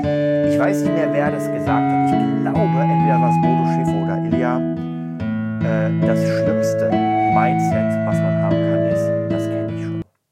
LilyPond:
<<
  \new Staff \with { instrumentName = "Flute" } { \time 3/4 \key a \major \tempo 4 = 72 d''4 e''4 fis''8 r8 | gis''2 r4 | r4 cis''4 fis''4 | e''4 d''4. r8 | }
  \new Staff \with { instrumentName = "Nylon-string guitar" } { \time 3/4 \key a \major d8 d'8 <gis e'>8 gis8 cis8 <a e'>8 | e8 b8 <b e'>8 e'8 <b e'>8 b8 | a,8 e8 <a e'>8 a8 <a e'>8 e8 | a,8 e8 <gis e'>8 gis8 <gis e'>8 e8 | }
>>